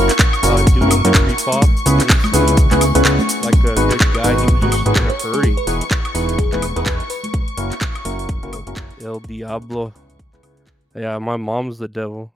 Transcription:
Already playing: analog synth bass F#1, synth stab A#3 C#4 E4 F#4 A#4, violin section C#6
0.09 clap, closed hi-hat, tambourine, cabasa
0.19 kick, clap, closed hi-hat, cabasa
0.33 cabasa, high woodblock
0.43 analog synth bass F#1, synth stab A#3 C#4 E4 F#4 A#4, open hi-hat, tambourine, cabasa
0.57 open hi-hat, tambourine, cabasa
0.67 kick, closed hi-hat, tambourine, cabasa
0.81 analog synth bass F#1, synth stab A#3 C#4 E4 F#4 A#4, high conga, cabasa
0.91 open hi-hat, tambourine, cabasa, high woodblock
1.05 analog synth bass F#2, synth stab A#3 C#4 E4 F#4 A#4, closed hi-hat, tambourine, cabasa
1.14 analog synth bass F#1, synth stab A#3 C#4 F#4, kick, clap, closed hi-hat, tambourine, cabasa
1.29 cabasa
1.38 open hi-hat, tambourine, cabasa
1.52 closed hi-hat, tambourine, high conga, cabasa
1.62 kick, closed hi-hat, tambourine, cabasa
1.77 cabasa
1.86 analog synth bass C#2, synth stab C#3 B3 C#4 E4 G#4 B4, open hi-hat, tambourine, cabasa
2.00 clap, closed hi-hat, tambourine, cabasa
2.10 kick, clap, closed hi-hat, tambourine, cabasa
2.24 tambourine, high conga, cabasa, high woodblock
2.33 analog synth bass C#2, synth stab C#3 B3 C#4 E4 G#4 B4, open hi-hat, tambourine, cabasa
2.47 closed hi-hat, tambourine, cabasa
2.57 kick, closed hi-hat, tambourine, cabasa
2.71 analog synth bass C#2, synth stab C#3 B3 C#4 E4 G#4 B4, clap, open hi-hat, tambourine, high conga, cabasa
2.81 open hi-hat, tambourine, cabasa, high woodblock
2.95 analog synth bass C#2, synth stab C#3 B3 C#4 E4 G#4 B4, closed hi-hat, tambourine, cabasa
3.05 analog synth bass C#2, synth stab C#3 B3 C#4 E4 G#4 B4, clap, closed hi-hat, tambourine, cabasa
3.18 tambourine, high conga, cabasa
3.29 open hi-hat, tambourine, cabasa
3.43 closed hi-hat, tambourine, high conga, cabasa
3.53 violin section C#6, kick, closed hi-hat, tambourine
3.67 closed hi-hat
3.76 analog synth bass G#1, synth stab G#2 B3 D#4 F#4 G#4 B4, open hi-hat, tambourine
3.91 clap, closed hi-hat, tambourine
4.00 kick, clap, closed hi-hat, tambourine
4.15 closed hi-hat, high woodblock
4.24 analog synth bass G#1, synth stab G#2 B3 D#4 F#4 G#4 B4, open hi-hat, tambourine
4.38 open hi-hat, tambourine
4.48 kick, closed hi-hat, tambourine
4.62 analog synth bass G#1, synth stab G#2 B3 D#4 F#4 G#4 B4, closed hi-hat, high conga
4.72 open hi-hat, tambourine, high woodblock
4.85 analog synth bass G#1, synth stab G#2 B3 D#4 F#4 G#4 B4, closed hi-hat, tambourine
4.96 analog synth bass G#1, kick, clap, closed hi-hat
5.10 fm electric piano C#5, closed hi-hat
5.19 open hi-hat, tambourine
5.33 fm electric piano G#4, closed hi-hat, tambourine, high conga
5.43 kick, closed hi-hat, tambourine
5.57 fm electric piano B4, closed hi-hat
5.67 analog synth bass E1, synth stab E3 B3 D#4 E4 G#4 B4, open hi-hat, tambourine
5.81 closed hi-hat, tambourine
5.91 kick, clap, closed hi-hat
6.05 closed hi-hat, high woodblock
6.15 analog synth bass E1, synth stab E3 B3 D#4 E4 G#4 B4, open hi-hat, tambourine
6.29 closed hi-hat, tambourine
6.38 fm electric piano G#4, kick, closed hi-hat, tambourine
6.52 analog synth bass E1, synth stab E3 B3 D#4 E4 G#4 B4, clap, closed hi-hat, high conga
6.62 open hi-hat, tambourine, high woodblock
6.76 analog synth bass E1, synth stab E3 B3 D#4 E4 G#4 B4, fm electric piano B4, closed hi-hat, tambourine
6.86 analog synth bass E1, synth stab E3 B3 E4 B4, kick, clap, closed hi-hat, tambourine
7.00 closed hi-hat
7.10 fm electric piano B4, open hi-hat, tambourine
7.24 closed hi-hat, tambourine, high conga
7.34 kick, closed hi-hat
7.48 closed hi-hat
7.57 analog synth bass F#1, synth stab A#3 C#4 E4 F#4 A#4, open hi-hat
7.72 clap, closed hi-hat
7.81 kick, clap, closed hi-hat
7.95 closed hi-hat, high woodblock
8.05 analog synth bass F#1, synth stab A#3 C#4 E4 F#4 A#4, open hi-hat
8.19 open hi-hat
8.29 kick, closed hi-hat
8.43 analog synth bass F#1, synth stab A#3 C#4 E4 F#4 A#4, closed hi-hat
8.53 open hi-hat, high woodblock
8.67 analog synth bass F#1, synth stab A#3 C#4 E4 F#4 A#4, closed hi-hat
8.77 analog synth bass F#1, kick, clap, closed hi-hat
8.90 closed hi-hat
9.00 open hi-hat
9.14 closed hi-hat
9.24 kick, closed hi-hat
9.38 closed hi-hat
9.48 analog synth bass C#2, synth stab C#3 B3 C#4 E4 G#4 B4, open hi-hat
9.62 closed hi-hat
9.72 kick, clap, closed hi-hat
9.86 closed hi-hat, high woodblock
9.95 analog synth bass C#2, synth stab C#3 B3 C#4 E4 G#4 B4, open hi-hat
10.10 closed hi-hat
10.19 kick, closed hi-hat
10.33 analog synth bass C#2, synth stab C#3 B3 C#4 E4 G#4 B4, clap, closed hi-hat
10.43 analog synth bass C#2, synth stab C#3 B3 C#4 E4 G#4 B4, open hi-hat, high woodblock
10.57 closed hi-hat
10.67 kick, clap, closed hi-hat
10.81 closed hi-hat
10.91 analog synth bass C#2, synth stab C#3 B3 C#4 E4 G#4 B4, open hi-hat
11.05 closed hi-hat

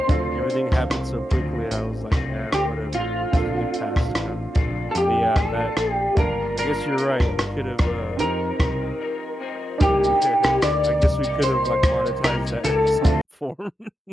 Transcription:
Already playing: clean electric guitar C5
0.07 analog synth bass D2, clean electric guitar D3 A3 C4 F4, upright piano C4 D4 F4, kick, closed hi-hat
0.12 upright piano A4
0.50 closed hi-hat
0.72 analog synth bass D2, kick, cross-stick
0.90 analog synth bass C2, cross-stick, closed hi-hat
1.29 analog synth bass D2, clean electric guitar D3 A3 C4 F4, kick, closed hi-hat
1.71 analog synth bass A1, closed hi-hat
2.10 analog synth bass C2, clean electric guitar D3 A3 C4 F4, kick, cross-stick, closed hi-hat
2.33 clean electric guitar A3 C4 F4
2.51 analog synth bass D2, clean electric guitar D3 A3 C4 F4 G4, cross-stick, closed hi-hat
2.92 analog synth bass A1, clean electric guitar D3 A3 C4 F4, closed hi-hat
3.32 analog synth bass A#1, clean electric guitar A3 D4 F4, upright piano C4 D4 F4, kick, closed hi-hat
3.37 upright piano A4
3.74 closed hi-hat
3.96 analog synth bass A#1, kick, cross-stick
4.15 analog synth bass A1, cross-stick, closed hi-hat
4.54 analog synth bass A#1, clean electric guitar A#2 A3 D4 F4, kick, closed hi-hat
4.91 analog synth bass F2, clean electric guitar A4, closed hi-hat
4.97 clean electric guitar G4
5.35 analog synth bass A1, clean electric guitar A#2 A3 D4 F4 A4, kick, cross-stick, closed hi-hat
5.57 clean electric guitar A3 D4 F4
5.76 analog synth bass A#1, clean electric guitar A#2 A3 D4 F4, cross-stick, closed hi-hat
5.93 clean electric guitar G4
6.15 analog synth bass G1, clean electric guitar G3 D4 F4 A#4, upright piano A3 D4 F4, kick, closed hi-hat
6.20 upright piano A#3 A5
6.57 clean electric guitar G3 D4 F4 A#4, closed hi-hat
6.98 closed hi-hat
7.20 analog synth bass G1, kick, cross-stick
7.39 analog synth bass G1, cross-stick, closed hi-hat
7.78 analog synth bass F1, clean electric guitar G3 D4 F4 A#4, kick, cross-stick, closed hi-hat
8.17 analog synth bass F2, clean electric guitar F3 C4 D#4 A#4, upright piano C4 D#4 G4, closed hi-hat
8.22 upright piano A#4
8.59 analog synth bass C2, clean electric guitar F3 C4 D#4 A#4, kick, cross-stick, closed hi-hat
8.81 clean electric guitar C4 D#4 A#4
8.99 clean electric guitar F3 C4 D#4 A#4
9.39 clean electric guitar F3 C4 D#4 A#4
9.78 analog synth bass C2, clean electric guitar C3 A#3 D#4 G4, upright piano D4 D#4 G4, kick, closed hi-hat, shaker
9.82 upright piano A#3, clean electric guitar G4
10.04 shaker
10.22 closed hi-hat, shaker
10.43 analog synth bass C2, clean electric guitar A#3 D#4 G4, cross-stick, shaker
10.62 analog synth bass D2, clean electric guitar D5, cross-stick, closed hi-hat, shaker
10.84 shaker
11.02 analog synth bass C2, kick, closed hi-hat, shaker
11.24 clean electric guitar A#3 D#4 G4, shaker
11.42 clean electric guitar C5, closed hi-hat, shaker
11.65 shaker
11.83 clean electric guitar C3 A#3 D#4 G4, kick, cross-stick, closed hi-hat, shaker
12.06 shaker
12.24 analog synth bass C2, clean electric guitar C3 A#3 D#4 G4 A#4, cross-stick, closed hi-hat, shaker
12.47 shaker
12.64 analog synth bass C#2, clean electric guitar C3 A#3 D#4 G4 A4, closed hi-hat, shaker
12.87 shaker
13.02 analog synth bass D2, clean electric guitar D3 C4, upright piano C4 D4 F4, kick, closed hi-hat, shaker
13.06 upright piano A3, clean electric guitar F4 A4

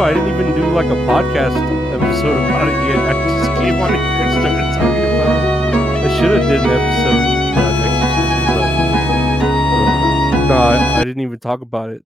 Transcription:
Already playing: felt piano C#2 B3 D#5, double bass C#2, analog synth pad B3 F#4 D#5, cello E4, violin C#5
0.15 viola D#4, felt piano E4, cello F#4, violin B4
0.47 felt piano D#4
0.62 viola D#4, cello G#4
0.78 felt piano B3
1.08 viola D#4, cello F#4, felt piano F#4
1.39 felt piano B3
1.55 viola D#4, cello D#4
1.69 felt piano D#4
2.00 felt piano C#2, double bass C#2, viola B3, analog synth pad E4 G#4, cello E4, violin C#5
2.32 felt piano B3
2.47 viola B3, cello F#4
2.62 felt piano E4
2.93 viola B3, cello E4, felt piano F#4
3.25 felt piano E4
3.42 viola B3
3.56 felt piano B3
3.64 violin E5
3.87 viola B3, cello F#4, felt piano G#4, violin F#5
4.19 felt piano B3
4.33 viola B3, cello E4
4.50 felt piano E4
4.80 felt piano C#2, analog synth pad A#3 F#4, viola A#3, cello G#4, violin D#5
5.11 felt piano A#3
5.26 viola A#3, cello F#4
5.42 felt piano F#4
5.72 viola A#3, cello E4, felt piano G#4, violin C#5
5.96 violin E5
6.03 felt piano F#4
6.18 viola A#3, violin D#5
6.33 felt piano A#3
6.41 violin E5
6.64 viola A#3, cello D#4, felt piano G#4, violin F#5
6.95 felt piano A#3
7.10 viola A#3, cello C#4
7.26 felt piano F#4
7.55 felt piano C#2, double bass C#2, analog synth pad E3 B3 G#4, viola B3, cello E4, violin G#5
7.86 felt piano B3
8.02 viola B3, cello F#4
8.17 felt piano E4
8.47 viola B3, cello E4, felt piano F#4
8.79 felt piano E3
8.93 viola B3, cello D#4
9.09 felt piano B3
9.40 viola B3, cello C#4, felt piano G#4, violin A#5
9.72 felt piano B3
9.87 viola B3
10.03 felt piano E4
10.32 felt piano C#2, viola B3, analog synth pad F#4 D#5, violin G#5
10.64 felt piano B3
10.80 viola B3
10.95 felt piano D#4

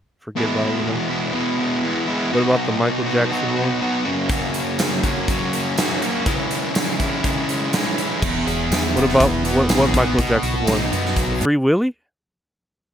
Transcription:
0.36 distorted electric guitar E2 B2 E3 G#3 B3 E4
1.09 distorted electric guitar E3 G#3 B3 E4
1.34 distorted electric guitar E2 B2 E3 G#3 B3 E4
1.58 distorted electric guitar E3 G#3 B3 E4
1.82 distorted electric guitar E3 G#3 B3 E4
2.07 distorted electric guitar E3 G#3 B3 E4
2.32 distorted electric guitar B2 F#3 B3 D#4 F#4
3.06 distorted electric guitar B3 D#4 F#4
3.31 distorted electric guitar B2 F#3 B3 D#4 F#4
3.56 distorted electric guitar B3 D#4 F#4
3.80 distorted electric guitar F#3 B3 D#4 F#4
4.05 distorted electric guitar F#2 C#3 F#3 A#3 C#4 F#4
4.29 distorted electric guitar F#2 C#3 F#3 A#3 C#4 F#4, kick, closed hi-hat
4.54 closed hi-hat
4.79 snare, closed hi-hat, tambourine
5.03 distorted electric guitar F#3 A#3 C#4 F#4, kick, closed hi-hat
5.28 distorted electric guitar F#2 C#3 F#3 A#3 C#4 F#4, kick, closed hi-hat
5.53 distorted electric guitar F#3 A#3 C#4 F#4, closed hi-hat
5.77 distorted electric guitar F#3 A#3 C#4 F#4, snare, closed hi-hat, tambourine
6.01 distorted electric guitar F#3 A#3 C#4 F#4, closed hi-hat
6.26 distorted electric guitar C#3 E3 G#3 C#4 E4, kick, closed hi-hat
6.51 closed hi-hat
6.75 snare, closed hi-hat, tambourine
7.00 distorted electric guitar G#3 C#4 E4, kick, closed hi-hat
7.24 distorted electric guitar C#3 E3 G#3 C#4 E4, kick, closed hi-hat
7.49 distorted electric guitar G#3 C#4 E4, closed hi-hat
7.73 distorted electric guitar E3 G#3 C#4 E4, snare, closed hi-hat, tambourine
7.98 distorted electric guitar G#3 C#4 E4, closed hi-hat
8.22 fingered electric bass E1, distorted electric guitar E2, kick, crash
8.47 fingered electric bass E1, distorted electric guitar G#4, closed hi-hat
8.71 fingered electric bass E2, distorted electric guitar E4, snare, closed hi-hat, tambourine
8.96 fingered electric bass E1, distorted electric guitar B3, closed hi-hat
9.09 snare
9.20 fingered electric bass E1, distorted electric guitar E3, kick, closed hi-hat
9.44 distorted electric guitar B3, closed hi-hat
9.69 fingered electric bass A#1, distorted electric guitar G#4, snare, closed hi-hat, tambourine
9.94 distorted electric guitar B3, kick, closed hi-hat
10.18 fingered electric bass B1, distorted electric guitar B2, kick, closed hi-hat
10.43 fingered electric bass B1, distorted electric guitar F#4, closed hi-hat
10.67 fingered electric bass B1, distorted electric guitar D#4, snare, closed hi-hat, tambourine
10.92 fingered electric bass F#2, distorted electric guitar B3, closed hi-hat
11.06 snare
11.16 fingered electric bass B1, distorted electric guitar F#3, kick, closed hi-hat
11.41 fingered electric bass G#2, distorted electric guitar B3, closed hi-hat

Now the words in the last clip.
forget about it, you know. What about the Michael Jackson one? What about what what Michael Jackson one? The Free Willy?